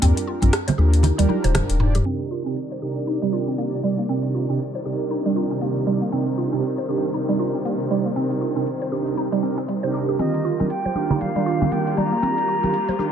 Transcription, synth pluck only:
0.02 0.16 C4 loud
0.27 0.41 F4 medium
0.42 0.52 C4 medium
0.67 0.73 C5 medium
0.78 0.92 G4 medium
1.03 1.18 D#4 medium
1.18 1.29 G3 loud
1.29 1.43 D#4 medium
1.44 1.53 C5 loud
1.54 1.63 C5 loud
1.80 1.88 D#4 medium
1.95 2.05 G4 medium
2.05 2.20 C4 loud
2.31 2.44 F4 medium
2.46 2.55 C4 medium
2.72 2.77 C5 medium
2.82 2.95 G4 medium
3.07 3.21 D#4 medium
3.22 3.32 G3 loud
3.33 3.47 F4 medium
3.48 3.57 C4 medium
3.58 3.66 A#3 medium
3.83 3.98 G3 medium
3.98 4.08 A#3 medium
4.09 4.23 C4 loud
4.34 4.48 F4 medium
4.49 4.59 C4 medium
4.75 4.81 C5 medium
4.85 4.99 G4 medium
5.11 5.25 D#4 medium
5.26 5.36 G3 medium
5.36 5.50 F4 loud
5.51 5.61 C4 medium
5.62 5.70 A#3 medium
5.87 6.01 G3 loud
6.02 6.11 A#3 medium
6.12 6.27 C4 loud
6.38 6.51 F4 medium
6.53 6.62 C4 medium
6.78 6.84 C5 medium
6.89 7.02 G4 medium
7.14 7.28 D#4 medium
7.29 7.39 G3 loud
7.39 7.54 F4 loud
7.54 7.64 C4 medium
7.65 7.73 A#3 medium
7.90 8.05 G3 loud
8.05 8.15 A#3 medium
8.16 8.30 C4 loud
8.41 8.55 F4 medium
8.56 8.66 C4 medium
8.82 8.87 C5 medium
8.92 9.05 G4 medium
9.17 9.32 D#4 medium
9.32 9.42 G3 medium
9.43 9.51 C4 medium
9.58 9.67 C4 medium
9.68 9.76 G3 medium
9.83 9.89 C5 medium
9.94 10.07 G4 medium
10.09 10.14 G4 medium
10.19 10.33 C4 loud
10.45 10.58 F4 medium
10.60 10.69 C4 medium
10.85 10.91 C5 medium
10.96 11.09 G4 medium
11.11 11.20 D#4 medium
11.36 11.46 G3 loud
11.46 11.60 F4 loud
11.61 11.71 C4 medium
11.72 11.80 A#3 medium
11.97 12.11 G3 loud
12.12 12.22 A#3 medium
12.22 12.37 C4 loud
12.48 12.62 F4 medium
12.63 12.72 C4 medium
12.89 12.94 C5 medium
12.99 13.12 G4 medium

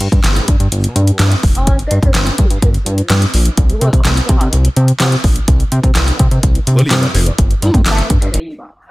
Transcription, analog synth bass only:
0.00 0.08 G2 loud
0.12 0.20 G2 loud
0.24 0.40 G1 loud
0.48 0.56 G2 medium
0.60 0.68 G2 loud
0.72 0.87 G1 loud
0.96 1.11 G2 loud
1.20 1.35 G2 loud
1.43 1.69 F1 medium
1.67 1.83 G1 loud
1.91 1.99 G2 loud
2.03 2.10 G2 loud
2.15 2.30 G1 loud
2.39 2.46 G2 loud
2.50 2.58 G2 loud
2.62 2.78 G1 loud
2.86 3.02 G2 loud
3.10 3.25 G2 loud
3.34 3.49 A#1 medium
3.58 3.73 C2 loud
3.81 3.89 C3 loud
3.93 4.01 C3 medium
4.05 4.21 C2 loud
4.29 4.37 C3 loud
4.41 4.49 C3 loud
4.53 4.68 C2 loud
4.76 4.92 C3 loud
5.00 5.16 C3 loud
5.24 5.40 A#1 medium
5.48 5.63 C2 loud
5.72 5.80 C3 loud
5.83 5.91 C3 loud
5.96 6.11 C2 loud
6.20 6.27 C3 loud
6.31 6.39 C3 loud
6.43 6.59 C2 loud
6.67 6.83 C3 loud
6.91 7.06 C3 loud
7.15 7.30 F1 medium
7.39 7.54 G1 loud
7.62 7.70 G2 loud
7.74 7.82 G2 loud
7.86 8.01 G1 loud
8.10 8.18 G2 loud
8.22 8.29 G2 loud
8.34 8.40 G1 loud

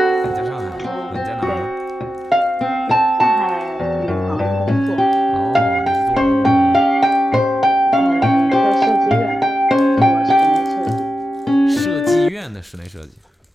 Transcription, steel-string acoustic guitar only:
0.00 0.83 C4 medium
0.00 1.09 F#4 medium
0.24 0.77 D2 medium
0.84 1.10 C4 medium
1.14 1.67 D2 medium
1.14 2.60 C4 medium
1.42 3.20 F#4 medium
2.01 2.54 D2 medium
2.61 2.89 C4 medium
2.90 3.43 D2 medium
2.90 4.64 C4 medium
3.21 4.64 F#4 medium
3.80 4.08 E2 medium
4.08 4.38 F#2 medium
4.39 4.68 G2 medium
4.68 5.21 A2 medium
4.68 6.16 C#4 medium
4.98 6.74 G4 medium
5.57 6.09 A2 medium
6.16 6.45 C#4 medium
6.44 6.98 A2 medium
6.44 7.91 C#4 medium
6.74 8.26 G4 medium
7.32 7.86 A2 medium
7.92 8.18 C#4 medium
8.23 8.75 A2 medium
8.23 9.69 C#4 medium
8.53 10.27 G4 medium
9.11 9.64 A2 medium
9.71 9.97 C#4 medium
9.98 10.51 A2 medium
9.98 11.46 C#4 medium
10.29 11.73 G4 medium
10.87 11.40 A2 medium
11.47 11.73 C#4 medium
11.76 12.29 G2 medium
11.76 12.29 D4 medium
12.07 12.29 F4 medium

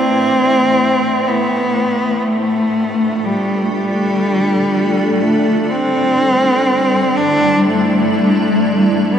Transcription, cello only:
0.00 1.29 C4 loud
1.27 2.28 B3 medium
2.27 3.26 A3 medium
3.25 3.73 G3 medium
3.74 5.23 G3 loud
5.21 5.72 A3 medium
5.70 7.19 C4 loud
7.17 7.66 D4 loud
7.68 9.15 A3 medium
9.14 9.18 B3 medium

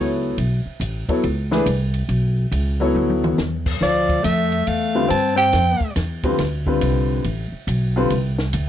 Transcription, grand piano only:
0.00 0.35 F#3 medium
0.00 0.35 B3 medium
0.00 0.35 E4 medium
0.00 0.35 A4 medium
0.00 0.35 C#5 medium
1.09 1.22 F#3 medium
1.09 1.22 B3 medium
1.09 1.22 E4 medium
1.09 1.22 A4 medium
1.09 1.23 C#5 medium
1.51 1.65 E3 medium
1.51 1.65 A3 medium
1.51 1.65 D4 medium
1.51 1.65 G#4 medium
1.51 1.65 B4 medium
2.80 3.35 F#3 medium
2.80 3.35 B3 medium
2.80 3.35 E4 medium
2.80 3.35 A4 medium
2.80 3.36 C#5 medium
4.95 5.08 D3 medium
4.95 5.08 G3 medium
4.95 5.08 C4 medium
4.95 5.09 F4 medium
4.95 5.09 B4 medium
6.24 6.37 D3 medium
6.24 6.37 G3 medium
6.24 6.38 C4 medium
6.24 6.38 F4 medium
6.24 6.38 B4 medium
6.67 7.22 D3 medium
6.67 7.22 G3 medium
6.67 7.22 C4 medium
6.67 7.22 F4 medium
6.67 7.22 B4 medium
7.96 8.09 D3 medium
7.96 8.10 G3 medium
7.96 8.10 C4 medium
7.96 8.09 F4 medium
7.96 8.10 B4 medium

